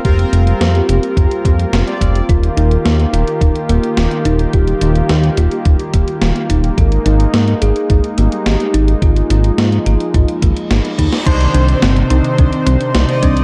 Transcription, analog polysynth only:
X:1
M:4/4
L:1/16
Q:1/4=107
K:Cm
V:1 name="Analog polysynth"
[CFB]3 [CFB]8- [CFB]2 [CFd]3 | z16 | z16 | z16 |
z16 | [DEc]3 [DEc]8- [DEc]2 [Ede]3 |]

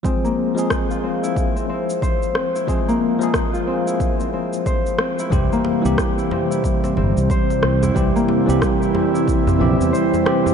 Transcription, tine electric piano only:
X:1
M:4/4
L:1/16
Q:"Swing 16ths" 1/4=91
K:none
V:1 name="Tine electric piano" clef=bass
[F,_A,C_A]3 [F,A,CA]12- [F,A,CA] | [F,_A,_A]3 [F,A,A]12- [F,A,A] | [E,G,CG]3 [E,G,CG]12- [E,G,CG] | [E,G,CG]3 [E,G,CG]6- [E,G,CG] [E,G,CG]4 [E,G,CG]2 |]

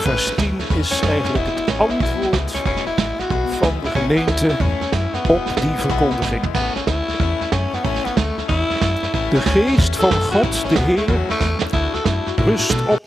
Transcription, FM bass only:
X:1
M:4/4
L:1/8
Q:"Swing" 1/4=185
K:A
V:1 name="FM bass" clef=bass
A,,, A,,, D,, D,, E,, E,, F,, F,, | E,,, E,,, A,,, A,,, B,,, B,,, C,, C,, | E,,, E,,, A,,, A,,, B,,, B,,, C,, C,, | A,,, A,,, D,, D,, E,, E,, F,, F,, |
E,,, E,,, A,,, A,,, B,,, B,,, G,,, G,,, | A,,, A,,, D,, D,, E,, E,, F,, F,, | A,,, A,,, D,, D,, E,, E,, F,, F,, | A,,, A,,, D,, D,, E,, E,, F,, F,, |
A,,, A,,, D,, D,, E,, E,, E,, E,, | D,, D,, F,, F,, A,, A,, B,, B,, |]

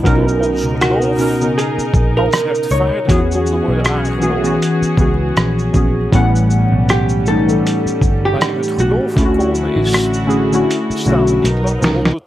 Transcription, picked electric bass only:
X:1
M:4/4
L:1/16
Q:"Swing 16ths" 1/4=79
K:B
V:1 name="Picked electric bass" clef=bass
B,,,3 C,,4- C,, z2 A,,,2 z2 C,, z | E,,3 B,,,4- B,,, z2 C,,2 A,,,2 A,,,2 | =A,,,3 B,,,4- B,,, z2 =G,,,2 z2 B,,, z | =D,,3 =A,,,4- A,,, z2 B,,,2 B,,,2 =C,,2 |]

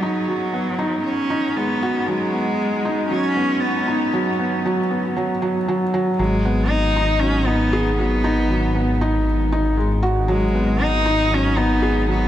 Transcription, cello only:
X:1
M:4/4
L:1/8
Q:1/4=117
K:G#m
V:1 name="Cello"
F,4 C2 B,2 | G,4 C2 B,2 | z8 | G,2 D2 C B,2 B,- |
B,3 z4 z | G,2 D2 C B,2 B, |]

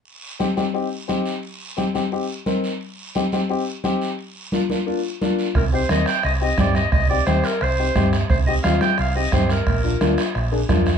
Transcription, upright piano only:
X:1
M:4/4
L:1/8
Q:1/4=175
K:Cm
V:1 name="Upright piano"
z2 [CEG] [CEG] [CEG] z [CEG] z | z2 [CEG] [CEG] [CEG] z [CEB] z | z2 [CEG] [CEG] [CEG] z [CEG] z | z2 [B,DF] [B,DF] [B,DF] z [B,DF] z |
z [CEG] [CEB] z2 [CEG] [CEG] z | z [CEG] [CEG] z2 [CEG] [CEG] z | z [CEG] [CEF] z2 [CEG] [CEG] z | z [B,DF] [B,DF] z2 [B,DA] [B,DF] z |]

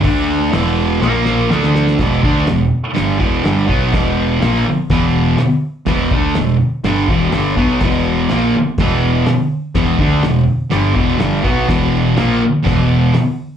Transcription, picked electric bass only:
X:1
M:4/4
L:1/8
Q:1/4=124
K:Dlyd
V:1 name="Picked electric bass" clef=bass
D,,2 E,,,2 ^A,,,2 D,,2 | E,,, D,, E,,, z =G,,, E,,, G,,, B,,, | E,,,2 ^A,,, z E,,,2 z2 | E,,, D,, E,,, z =G,,, E,,, G,,, B,,, |
E,,,2 ^A,,, z E,,,2 z2 | E,,, D,, E,,, z =G,,, E,,, G,,, B,,, | E,,,2 ^A,,, z E,,,2 z2 |]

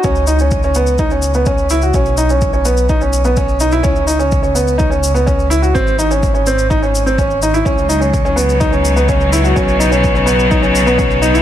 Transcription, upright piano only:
X:1
M:4/4
L:1/16
Q:1/4=126
K:C#m
V:1 name="Upright piano"
C2 D C2 C B,2 D C2 B, C2 E F | C2 D C2 C B,2 D C2 B, C2 D E | C2 D C2 C B,2 D C2 B, C2 E F | ^B,2 D C2 C B,2 D C2 B, C2 D E |
C2 D C2 C B,2 D C2 B, C2 E F | C2 D C2 C B,2 D C2 B, C2 D E |]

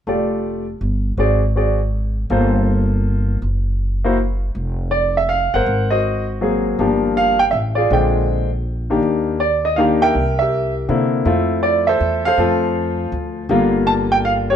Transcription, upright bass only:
X:1
M:3/4
L:1/8
Q:"Swing" 1/4=161
K:F
V:1 name="Upright bass" clef=bass
F,,,4 G,,,2 | _A,,,6 | G,,,6 | _G,,,6 |
F,,,4- F,,, G,,, | _A,,,6 | G,,,4 A,,,2 | B,,,6 |
_E,,6 | C,,4 C,2 | F,,4 E,,2 | F,,4 D,,2 |
G,,,6 |]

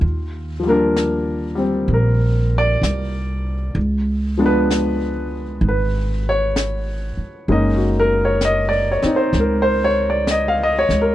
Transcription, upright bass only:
X:1
M:4/4
L:1/8
Q:"Swing" 1/4=64
K:Eb
V:1 name="Upright bass" clef=bass
E,,4 B,,,2 C,,2 | _D,,4 A,,,3 z | _G,,,3 z _D,,3 D,, |]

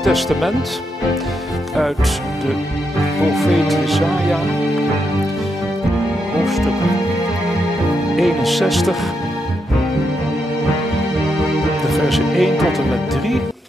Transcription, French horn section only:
X:1
M:4/4
L:1/8
Q:1/4=124
K:Gm
V:1 name="French horn section"
[CF]6- [CF] z | z4 D4 | G,2 A,2 G,4- | G,2 C2 B,2 _A,2 |
B,6- B, z | C2 B,4 G,2 | B,2 B,2 G,2 B,2 |]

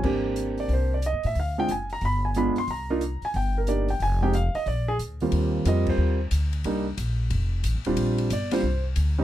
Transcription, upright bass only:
X:1
M:4/4
L:1/8
Q:"Swing" 1/4=181
K:Eb
V:1 name="Upright bass" clef=bass
A,,,4 C,,2- (3C,, G,, =A,, | D,,2 ^F,,,2 G,,,3 z | C,,3 z G,,,4 | F,,,3 z B,,,2 D,,2 |
E,,2 F,,2 E,,2 D,,2 | C,,2 B,,,2 F,,,2 (3=A,,, F,,, E,,, | B,,,2 G,,,2 C,,2 D,,2 |]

